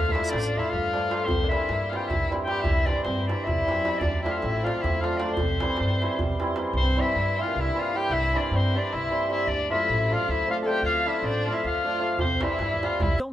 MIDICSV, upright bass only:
0, 0, Header, 1, 2, 480
1, 0, Start_track
1, 0, Key_signature, 0, "major"
1, 0, Tempo, 389358
1, 1582, Time_signature, 7, 3, 24, 8
1, 16273, End_track
2, 0, Start_track
2, 0, Title_t, "Upright bass"
2, 0, Program_c, 0, 32
2, 0, Note_on_c, 0, 38, 79
2, 193, Note_off_c, 0, 38, 0
2, 406, Note_on_c, 0, 33, 75
2, 709, Note_off_c, 0, 33, 0
2, 903, Note_on_c, 0, 38, 77
2, 1058, Note_off_c, 0, 38, 0
2, 1569, Note_on_c, 0, 36, 70
2, 1876, Note_off_c, 0, 36, 0
2, 2084, Note_on_c, 0, 43, 72
2, 2388, Note_off_c, 0, 43, 0
2, 2583, Note_on_c, 0, 36, 77
2, 2739, Note_off_c, 0, 36, 0
2, 3260, Note_on_c, 0, 36, 82
2, 3565, Note_off_c, 0, 36, 0
2, 3771, Note_on_c, 0, 43, 84
2, 4074, Note_off_c, 0, 43, 0
2, 4277, Note_on_c, 0, 36, 77
2, 4429, Note_off_c, 0, 36, 0
2, 4947, Note_on_c, 0, 38, 72
2, 5250, Note_off_c, 0, 38, 0
2, 5462, Note_on_c, 0, 33, 82
2, 5762, Note_off_c, 0, 33, 0
2, 5963, Note_on_c, 0, 38, 92
2, 6114, Note_off_c, 0, 38, 0
2, 6642, Note_on_c, 0, 36, 82
2, 6941, Note_off_c, 0, 36, 0
2, 7153, Note_on_c, 0, 43, 68
2, 7450, Note_off_c, 0, 43, 0
2, 7642, Note_on_c, 0, 36, 78
2, 7793, Note_off_c, 0, 36, 0
2, 8298, Note_on_c, 0, 36, 82
2, 8604, Note_off_c, 0, 36, 0
2, 8821, Note_on_c, 0, 43, 78
2, 9121, Note_off_c, 0, 43, 0
2, 9314, Note_on_c, 0, 36, 90
2, 9467, Note_off_c, 0, 36, 0
2, 9980, Note_on_c, 0, 36, 83
2, 10285, Note_off_c, 0, 36, 0
2, 10490, Note_on_c, 0, 43, 75
2, 10793, Note_off_c, 0, 43, 0
2, 11019, Note_on_c, 0, 36, 74
2, 11164, Note_off_c, 0, 36, 0
2, 11675, Note_on_c, 0, 38, 84
2, 11974, Note_off_c, 0, 38, 0
2, 12194, Note_on_c, 0, 33, 82
2, 12489, Note_off_c, 0, 33, 0
2, 12676, Note_on_c, 0, 38, 84
2, 12828, Note_off_c, 0, 38, 0
2, 13336, Note_on_c, 0, 38, 89
2, 13640, Note_off_c, 0, 38, 0
2, 13837, Note_on_c, 0, 33, 80
2, 14143, Note_off_c, 0, 33, 0
2, 14352, Note_on_c, 0, 38, 79
2, 14505, Note_off_c, 0, 38, 0
2, 15007, Note_on_c, 0, 36, 70
2, 15314, Note_off_c, 0, 36, 0
2, 15522, Note_on_c, 0, 43, 74
2, 15826, Note_off_c, 0, 43, 0
2, 16027, Note_on_c, 0, 36, 83
2, 16180, Note_off_c, 0, 36, 0
2, 16273, End_track
0, 0, End_of_file